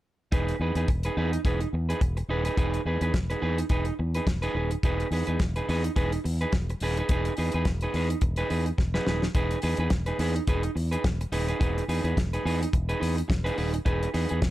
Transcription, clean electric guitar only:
0.32 D#4 G#4 B4
0.61 D#4 G#4 B4
0.77 D#4 G#4 B4
0.89 muted clean electric guitar stroke
1.05 D#4 G#4 B4
1.17 D#4 G#4 B4
1.33 muted clean electric guitar stroke
1.45 D#4 G#4 B4
1.61 muted clean electric guitar stroke
1.74 muted clean electric guitar stroke
1.89 D#4 G#4 B4
2.02 muted clean electric guitar stroke
2.17 muted clean electric guitar stroke
2.29 D#4 G#4 B4
2.45 D#4 G#4 B4
2.57 D#4 G#4 B4
2.86 D#4 G#4 B4
3.02 D#4 G#4 B4
3.30 D#4 G#4 B4
3.42 D#4 G#4 B4
3.60 muted clean electric guitar stroke
3.70 D#4 G#4 B4
3.87 muted clean electric guitar stroke
3.99 muted clean electric guitar stroke
4.15 D#4 G#4 B4
4.27 muted clean electric guitar stroke
4.42 D#4 G#4 B4
4.56 D#4 G#4 B4
4.72 muted clean electric guitar stroke
4.84 D#4 G#4 B4
5.12 D#4 G#4 B4
5.27 D#4 G#4 B4
5.56 D#4 G#4 B4
5.69 D#4 G#4 B4
5.84 muted clean electric guitar stroke
5.96 D#4 G#4 B4
6.12 muted clean electric guitar stroke
6.24 muted clean electric guitar stroke
6.41 D#4 G#4 B4
6.53 muted clean electric guitar stroke
6.70 muted clean electric guitar stroke
6.82 D#4 G#4 B4
6.99 D#4 G#4 B4
7.11 D#4 G#4 B4
7.38 D#4 G#4 B4
7.54 D#4 G#4 B4
7.67 muted clean electric guitar stroke
7.82 D#4 G#4 B4
7.95 D#4 G#4 B4
8.10 muted clean electric guitar stroke
8.23 muted clean electric guitar stroke
8.38 D#4 G#4 B4
8.50 D#4 G#4 B4
8.66 muted clean electric guitar stroke
8.78 muted clean electric guitar stroke
8.94 D#4 G#4 B4
9.08 D#4 G#4 B4
9.24 muted clean electric guitar stroke
9.35 D#4 G#4 B4
9.63 D#4 G#4 B4
9.80 D#4 G#4 B4
9.91 muted clean electric guitar stroke
10.06 D#4 G#4 B4
10.20 D#4 G#4 B4
10.36 muted clean electric guitar stroke
10.48 D#4 G#4 B4
10.64 muted clean electric guitar stroke
10.75 muted clean electric guitar stroke
10.91 D#4 G#4 B4
11.04 muted clean electric guitar stroke
11.21 muted clean electric guitar stroke
11.32 D#4 G#4 B4
11.48 D#4 G#4 B4
11.60 D#4 G#4 B4
11.89 D#4 G#4 B4
12.04 D#4 G#4 B4
12.17 muted clean electric guitar stroke
12.33 D#4 G#4 B4
12.45 D#4 G#4 B4
12.62 muted clean electric guitar stroke
12.74 muted clean electric guitar stroke
12.89 D#4 G#4 B4
13.00 D#4 G#4 B4
13.17 muted clean electric guitar stroke
13.28 muted clean electric guitar stroke
13.44 D#4 G#4 B4
13.58 D#4 G#4 B4
13.74 muted clean electric guitar stroke
13.85 D#4 G#4 B4
14.14 D#4 G#4 B4
14.29 D#4 G#4 B4
14.42 muted clean electric guitar stroke

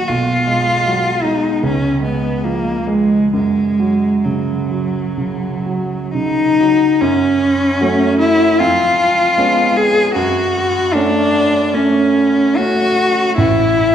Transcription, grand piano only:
Already playing: A#2 D#3 F#3
0.09 B1
0.47 G#3
0.87 F#3
1.25 G#3
1.63 C#2
2.03 G#3
2.45 F3
2.87 G#3
3.33 F#2
3.80 F#3
4.25 C#3
4.72 F#3
5.18 C#3
5.66 F#3
6.15 C#3
6.60 F#3
7.02 F#2
7.81 F#3 A3 C#4
8.60 F2
9.38 G#3 B3 C#4
10.16 F#2
10.95 A3 C#4
11.74 A3 C#4
12.58 A3 C#4
13.38 A1

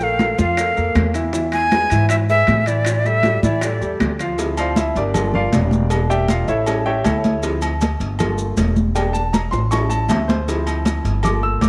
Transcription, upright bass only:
Already playing: A#1
0.38 F2
0.78 F2
0.95 E2
1.91 G#2
2.48 A2
3.42 A2
3.81 E2
4.00 D2
4.95 G1
5.53 E1
6.48 A1
7.04 D2
8.00 G1
8.57 E1
9.52 A1
10.09 D2
11.04 G1
11.62 E1

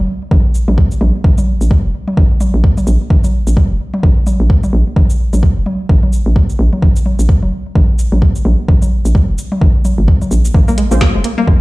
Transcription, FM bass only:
0.31 A#1
0.68 A#1
1.01 A#1
1.24 A#1
1.61 A#1
1.84 F1
2.17 A#1
2.54 A#1
2.87 A#1
3.10 A#1
3.47 A#1
3.70 F1
4.03 A#1
4.40 A#1
4.73 A#1
4.96 A#1
5.33 A#1
5.56 F1
5.89 A#1
6.26 A#1
6.59 A#1
6.82 A#1
7.19 A#1
7.42 F1
7.75 A#1
8.12 A#1
8.45 A#1
8.68 A#1
9.05 A#1
9.28 F1
9.61 A#1
9.98 G#1
10.31 A#1
10.54 A#1
10.91 A#1
11.14 F1
11.47 A#1

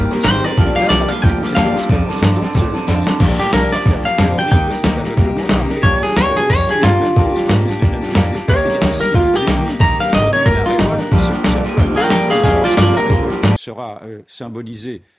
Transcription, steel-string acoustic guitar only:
Already playing: G3 C4 G4
0.10 C4 G4 A#4
0.24 D#3 G3 C4 G4 A#4
0.43 C4 G4 A#4
0.57 A#2 D3 F3 A#3 D4 G4
0.76 F3 A#3 D4 G4
0.91 A#2 D3 F3 A#3 D4 G4
1.10 F3 A#3 D4 G4
1.22 F3 A#3 D4 G4
1.42 F3 A#3 D4 G4
1.55 A#2 D3 F3 A#3 D4 G4
1.75 F3 A#3 D4 G4
1.89 F3 C4 D4 A4
2.08 C4 D4 A4
2.22 F3 C4 D4 A4
2.40 C4 D4 A4
2.54 F3 C4 D4 A4
2.74 C4 D4 A4
2.86 F3 C4 D4 A4
3.06 C4 D4 A4
3.19 A#2 D3 F3 A#3 D4 G4
3.38 F3 A#3 D4 G4
3.52 A#2 D3 F3 A#3 D4 G4
3.71 F3 A#3 D4 G4
3.85 F3 A#3 D4 G4
4.05 F3 A#3 D4 G4
4.17 A#2 D3 F3 A#3 D4 G4
4.37 F3 A#3 D4 G4
4.50 C3 D#3 A#3 D#4 G4 A#4
4.70 A#3 D#4 G4 A#4
4.84 C3 D#3 A#3 D#4 G4 A#4
5.04 A#3 D#4 G4 A#4
5.17 A#3 D#4 G4 A#4
5.37 A#3 D#4 G4 A#4
5.50 C3 D#3 A#3 D#4 G4 A#4
5.69 A#3 D#4 G4 A#4
5.84 A#3 D4 F4 G4
6.04 D4 F4 G4
6.17 A#3 D4 F4 G4
6.36 D4 F4 G4
6.49 A#3 D4 F4 G4
6.69 D4 F4 G4
6.82 A#3 D4 F4 G4
7.02 D4 F4 G4
7.15 A#3 D4 F4 G4
7.35 D4 F4 G4
7.48 A#3 D4 F4 G4
7.68 D4 F4 G4
7.81 A#3 D4 F4 G4
8.01 D4 F4 G4
8.14 A#3 D4 F4 G4
8.34 D4 F4 G4
8.48 C3 D#3 A#3 D#4 G4 A#4
8.67 A#3 D#4 G4 A#4
8.80 C3 D#3 A#3 D#4 G4 A#4
9.00 A#3 D#4 G4 A#4
9.13 A#3 D#4 G4 A#4
9.33 A#3 D#4 G4 A#4
9.46 C3 D#3 A#3 D#4 G4 A#4
9.66 A#3 D#4 G4 A#4
9.79 C3 D#3 A#3 D#4 G4 A#4
9.98 A#3 D#4 G4 A#4
10.12 C3 D#3 A#3 D#4 G4 A#4
10.32 A#3 D#4 G4 A#4
10.45 A#3 D#4 G4 A#4
10.65 A#3 D#4 G4 A#4
10.77 C3 D#3 A#3 D#4 G4 A#4
10.98 A#3 D#4 G4 A#4
11.11 A#2 F3 G3 A#3 D4 G4
11.30 G3 A#3 D4 G4
11.43 A#2 F3 G3 A#3 D4 G4
11.63 G3 A#3 D4 G4
11.77 G3 A#3 D4 G4
11.96 G3 A#3 D4 G4
12.10 A#2 F3 G3 A#3 D4 G4
12.29 G3 A#3 D4 G4
12.42 A#2 F3 G3 A#3 D4 G4
12.62 G3 A#3 D4 G4
12.76 A#2 F3 G3 A#3 D4 G4
12.96 G3 A#3 D4 G4
13.09 G3 A#3 D4 G4
13.28 G3 A#3 D4 G4
13.42 A#2 F3 G3 A#3 D4 G4

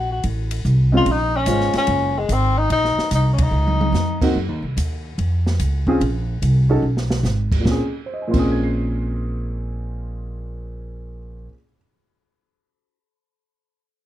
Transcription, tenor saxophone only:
0.12 F#4
0.97 F4
1.11 D#4
1.36 C#4
1.78 C#4
2.18 G#3
2.32 C4
2.58 D#4
2.72 D#4
3.15 D#4
3.33 C#4
3.43 D#4

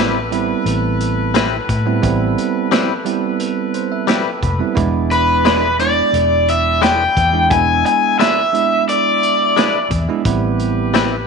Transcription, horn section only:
Already playing: A4 B4
4.75 E4 G#4 D5
7.48 E5
10.24 G4 B4

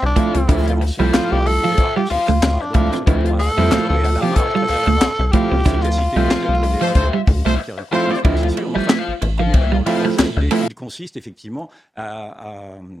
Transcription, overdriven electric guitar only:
0.03 muted overdriven electric guitar stroke
0.16 F4 C5 F5
0.35 muted overdriven electric guitar stroke
0.49 F4 C5 E5
0.67 muted overdriven electric guitar stroke
0.81 muted overdriven electric guitar stroke
0.99 F4 C5 E5
1.13 F4 C5 F5
1.46 muted overdriven electric guitar stroke
1.64 F4 C5 F5
1.78 F4 C5 E5
1.96 muted overdriven electric guitar stroke
2.10 F4 C5 F5
2.28 muted overdriven electric guitar stroke
2.42 muted overdriven electric guitar stroke
2.61 muted overdriven electric guitar stroke
2.74 F4 C5 F5
2.92 muted overdriven electric guitar stroke
3.06 F4 C5 E5
3.25 muted overdriven electric guitar stroke
3.39 muted overdriven electric guitar stroke
3.57 F4 C5 E5
3.72 F4 C5 F5
4.04 muted overdriven electric guitar stroke
4.22 F4 C5 F5
4.37 F4 C5 E5
4.54 muted overdriven electric guitar stroke
4.68 F4 C5 F5
4.87 muted overdriven electric guitar stroke
5.01 muted overdriven electric guitar stroke
5.20 muted overdriven electric guitar stroke
5.33 F4 C5 F5
5.52 muted overdriven electric guitar stroke
5.66 F4 C5 E5
5.84 muted overdriven electric guitar stroke
5.98 muted overdriven electric guitar stroke
6.16 F4 C5 E5
6.30 F4 C5 F5
6.63 muted overdriven electric guitar stroke
6.81 F4 C5 F5
6.95 F4 C5 E5
7.27 muted overdriven electric guitar stroke
7.45 F4 C5 E5
7.59 muted overdriven electric guitar stroke
7.78 muted overdriven electric guitar stroke
7.92 F4 C5 F5
8.10 muted overdriven electric guitar stroke
8.25 F4 C5 E5
8.43 muted overdriven electric guitar stroke
8.57 muted overdriven electric guitar stroke
8.75 F4 C5 E5
8.89 F4 C5 F5
9.22 muted overdriven electric guitar stroke
9.39 F4 C5 F5
9.53 F4 C5 E5
9.72 muted overdriven electric guitar stroke
9.86 F4 C5 F5
10.04 muted overdriven electric guitar stroke
10.18 muted overdriven electric guitar stroke
10.37 muted overdriven electric guitar stroke
10.51 F4 C5 F5

